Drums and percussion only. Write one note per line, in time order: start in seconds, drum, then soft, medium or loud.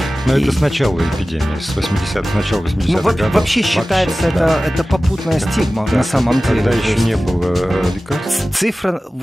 0.00 snare soft
0.00 closed hi-hat soft
0.00 high conga medium
0.00 shekere medium
0.15 snare soft
0.15 closed hi-hat soft
0.15 shekere soft
0.28 closed hi-hat medium
0.28 shekere medium
0.42 kick medium
0.42 closed hi-hat soft
0.42 shekere soft
0.56 kick medium
0.56 open hi-hat medium
0.56 high conga medium
0.56 shekere medium
0.70 closed hi-hat soft
0.70 shekere soft
0.83 closed hi-hat medium
0.83 high conga medium
0.83 shekere medium
0.99 snare soft
0.99 closed hi-hat soft
0.99 high conga medium
0.99 shekere soft
1.12 kick medium
1.12 snare medium
1.12 closed hi-hat soft
1.12 high conga medium
1.12 shekere medium
1.27 closed hi-hat soft
1.27 shekere soft
1.40 kick medium
1.40 closed hi-hat medium
1.40 shekere medium
1.55 shekere soft
1.68 snare soft
1.68 closed hi-hat soft
1.68 high conga medium
1.68 shekere medium
1.84 snare medium
1.84 shekere soft
1.96 kick medium
1.96 closed hi-hat medium
1.96 shekere medium
2.11 closed hi-hat soft
2.11 high conga medium
2.11 shekere soft
2.24 snare soft
2.24 closed hi-hat soft
2.24 high conga medium
2.24 shekere medium
2.39 snare soft
2.39 closed hi-hat soft
2.39 shekere soft
2.52 closed hi-hat medium
2.52 shekere medium
2.67 kick medium
2.67 shekere soft
2.80 kick medium
2.80 closed hi-hat soft
2.80 high conga medium
2.80 shekere medium
2.95 snare soft
2.95 closed hi-hat soft
2.95 shekere soft
3.09 closed hi-hat medium
3.09 shekere medium
3.22 high conga medium
3.22 shekere soft
3.36 kick medium
3.36 snare medium
3.36 closed hi-hat soft
3.36 high conga medium
3.36 shekere medium
3.51 closed hi-hat soft
3.51 shekere soft
3.64 closed hi-hat medium
3.64 shekere medium
3.79 snare soft
3.79 closed hi-hat soft
3.79 shekere soft
3.91 closed hi-hat medium
3.91 shekere medium
4.07 snare medium
4.07 shekere soft
4.19 kick medium
4.19 snare soft
4.19 closed hi-hat medium
4.19 shekere medium
4.34 closed hi-hat soft
4.34 high conga medium
4.34 shekere soft
4.47 snare soft
4.47 closed hi-hat medium
4.47 high conga medium
4.47 shekere medium
4.62 closed hi-hat soft
4.62 shekere soft
4.76 closed hi-hat medium
4.76 shekere medium
4.91 kick medium
4.91 closed hi-hat soft
4.91 shekere soft
5.03 kick medium
5.03 open hi-hat medium
5.03 high conga medium
5.03 shekere medium
5.18 snare soft
5.18 closed hi-hat soft
5.18 shekere soft
5.31 closed hi-hat medium
5.31 shekere medium
5.45 closed hi-hat soft
5.45 high conga medium
5.45 shekere soft
5.59 kick medium
5.59 snare medium
5.59 closed hi-hat soft
5.59 high conga medium
5.59 shekere medium
5.74 closed hi-hat soft
5.74 shekere soft
5.87 kick medium
5.87 closed hi-hat medium
5.87 shekere medium
6.03 snare soft
6.03 shekere soft
6.16 snare soft
6.16 closed hi-hat soft
6.16 shekere medium
6.31 snare medium
6.31 shekere soft
6.43 kick medium
6.43 closed hi-hat medium
6.43 shekere medium
6.58 closed hi-hat soft
6.58 shekere soft
6.71 snare soft
6.71 closed hi-hat soft
6.71 high conga medium
6.71 shekere medium
6.86 closed hi-hat soft
6.86 shekere soft
7.00 snare soft
7.00 closed hi-hat medium
7.00 shekere medium
7.14 kick medium
7.14 shekere soft
7.27 kick medium
7.27 closed hi-hat soft
7.27 high conga medium
7.27 shekere medium
7.42 closed hi-hat soft
7.42 shekere soft
7.55 closed hi-hat medium
7.55 shekere medium
7.70 high conga medium
7.70 shekere soft
7.83 kick medium
7.83 snare medium
7.83 closed hi-hat soft
7.83 high conga medium
7.83 shekere medium
7.98 closed hi-hat soft
7.98 shekere soft
8.11 closed hi-hat medium
8.11 shekere medium
8.26 closed hi-hat soft
8.26 shekere soft
8.39 closed hi-hat soft
8.39 shekere medium